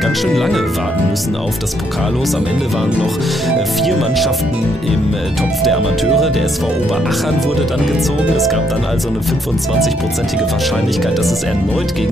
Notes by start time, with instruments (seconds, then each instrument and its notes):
Already playing: steel-string acoustic guitar E4, clarinet C5
0.02 fingered electric bass A2, steel-string acoustic guitar E3 G3 C4 E4 A4
0.16 clarinet B4
0.24 steel-string acoustic guitar B2 F3 A3 D4 A4, fingered electric bass B2
0.50 fingered electric bass A2, steel-string acoustic guitar B2 F3 A3 D4 A4, clarinet A4
0.65 clarinet G#4
0.75 fingered electric bass E2, steel-string acoustic guitar E3 B3 D4 E4 G#4
0.88 steel-string acoustic guitar B3 D4 G#4
0.98 fingered electric bass G#2, steel-string acoustic guitar E3 B3 D4 G#4
1.23 fingered electric bass A2, steel-string acoustic guitar E3 G3 C4 E4 A4
1.47 fingered electric bass A1, steel-string acoustic guitar E3 G3 C4 E4 A4
1.60 steel-string acoustic guitar F#4
1.72 fingered electric bass B1, steel-string acoustic guitar E3 G3 C4 E4 G4 A4
1.85 steel-string acoustic guitar A4
1.96 fingered electric bass C2, steel-string acoustic guitar E3 G3 C4 E4 G4 A4
2.09 steel-string acoustic guitar C4 E4 G#4 A4
2.19 fingered electric bass D2, steel-string acoustic guitar D3 F3 C4 D4 A4
2.35 steel-string acoustic guitar B4
2.45 fingered electric bass F2, steel-string acoustic guitar D3 F3 C4 D4 A4 C5
2.59 steel-string acoustic guitar A#4
2.69 fingered electric bass G2, steel-string acoustic guitar D3 F3 B3 D4 G4 B4
2.82 steel-string acoustic guitar D4
2.91 fingered electric bass A2, steel-string acoustic guitar D3 F3 B3 D4 F4 G4
3.05 steel-string acoustic guitar G4 A4
3.09 steel-string acoustic guitar B3 D4
3.18 fingered electric bass C3, steel-string acoustic guitar C3 E3 G3 C4 E4 G4 A4
3.30 steel-string acoustic guitar C5
3.39 fingered electric bass B2, steel-string acoustic guitar C3 E3 G3 E5
3.43 steel-string acoustic guitar C4 E4 A4
3.50 steel-string acoustic guitar G5
3.56 steel-string acoustic guitar F5
3.66 fingered electric bass A2, steel-string acoustic guitar C3 E3 G3 C4 E4 A4 E5
3.80 steel-string acoustic guitar G4
3.89 fingered electric bass G2, steel-string acoustic guitar C3 E3 G3 C4 E4 A4 C5
4.04 steel-string acoustic guitar G3 C4 E4 A4 E5, muted fingered electric bass stroke
4.15 fingered electric bass E2, steel-string acoustic guitar E3 A#3 D4 G4 D5
4.27 steel-string acoustic guitar C5
4.38 fingered electric bass D2, steel-string acoustic guitar E3 A#3 D4 G4 D5
4.53 steel-string acoustic guitar B4
4.61 fingered electric bass A1, steel-string acoustic guitar E3 G3 C#4 E4 A4 C#5
4.87 fingered electric bass C#2, steel-string acoustic guitar E3 G3 C#4 E4 A4
5.01 steel-string acoustic guitar C#4 E4 A4
5.11 fingered electric bass D2, steel-string acoustic guitar D3 F3 C4 D4 A4
5.25 steel-string acoustic guitar A5
5.35 fingered electric bass C2, steel-string acoustic guitar D3 F3 C4 D4 A4 G5
5.50 steel-string acoustic guitar E5
5.59 fingered electric bass B1, steel-string acoustic guitar D3 F3 C4 D4 A4 F5
5.74 steel-string acoustic guitar A4
5.83 fingered electric bass A1, steel-string acoustic guitar D3 F3 C4 D4 A4 C5
5.97 steel-string acoustic guitar C4 D4 A4 E5
6.08 fingered electric bass B1, steel-string acoustic guitar B2 F3 A3 D4 A4 D5
6.22 steel-string acoustic guitar F4
6.33 fingered electric bass D2, steel-string acoustic guitar B2 F3 A3 D4 A4
6.48 steel-string acoustic guitar C#5
6.57 fingered electric bass E2, steel-string acoustic guitar E3 B3 D4 G#4 D5
6.69 steel-string acoustic guitar C5
6.79 fingered electric bass G#2, steel-string acoustic guitar E3 B3 D4 G#4 B4
6.94 steel-string acoustic guitar B3 D4 G#4 D5
7.05 fingered electric bass A2, steel-string acoustic guitar E3 G3 C4 E4 A4 C5
7.20 steel-string acoustic guitar E4
7.30 fingered electric bass F2, steel-string acoustic guitar E3 G3 C4 E4 G4 A4
7.42 steel-string acoustic guitar B4
7.53 fingered electric bass E2, steel-string acoustic guitar E3 G3 C4 E4 A4 C5
7.70 steel-string acoustic guitar D5
7.78 fingered electric bass D2, steel-string acoustic guitar E3 G3 C4 E4 A4 B4
7.91 steel-string acoustic guitar C4 E4 G#4 A4
8.03 fingered electric bass C2, steel-string acoustic guitar E3 G3 C4 E4 A4
8.18 steel-string acoustic guitar C5
8.27 fingered electric bass B1, steel-string acoustic guitar E3 G3 C4 E4 A4 E5
8.42 steel-string acoustic guitar C5
8.52 fingered electric bass A1, steel-string acoustic guitar E3 G3 C4 E4 A4
8.76 fingered electric bass G1, steel-string acoustic guitar E3 G3 C4 E4 A4
8.90 steel-string acoustic guitar C4 E4 A4
9.01 fingered electric bass A1, steel-string acoustic guitar E3 G3 C4 E4 A4
9.25 fingered electric bass B1, steel-string acoustic guitar E3 G3 C4 E4 A4
9.49 fingered electric bass C2, steel-string acoustic guitar E3 G3 C4 E4 A4
9.64 steel-string acoustic guitar C4 E4 A4 E5
9.73 fingered electric bass D2, steel-string acoustic guitar E3 G3 C4 E4 A4 G5
9.81 steel-string acoustic guitar B5
9.90 steel-string acoustic guitar A5
9.98 fingered electric bass E2, steel-string acoustic guitar E3 A#3 D4 G4 G5
10.10 steel-string acoustic guitar F5
10.23 fingered electric bass F2, steel-string acoustic guitar E3 A#3 D4 G4 E5
10.37 steel-string acoustic guitar D#5
10.47 fingered electric bass D#2, steel-string acoustic guitar D#3 A#3 C#4 G4 A#4 C#5
10.60 steel-string acoustic guitar C#4 G4 A#4 C5
10.71 fingered electric bass G2, steel-string acoustic guitar D#3 A#3 C#4 G4 A#4
10.86 steel-string acoustic guitar A4
10.95 fingered electric bass F2, steel-string acoustic guitar D3 F3 C4 D4 A4 B4
11.11 steel-string acoustic guitar C5
11.19 fingered electric bass E2, steel-string acoustic guitar D3 F3 C4 D4 A4 D5
11.34 steel-string acoustic guitar F5, muted fingered electric bass stroke
11.44 fingered electric bass D2, steel-string acoustic guitar D3 F3 C4 D4 A4
11.59 steel-string acoustic guitar C4 D4 A4
11.69 fingered electric bass C2, steel-string acoustic guitar D3 F3 C4 D4 A4
11.83 steel-string acoustic guitar C5
11.94 fingered electric bass B1, steel-string acoustic guitar B2 F3 A3 D4 A4 B4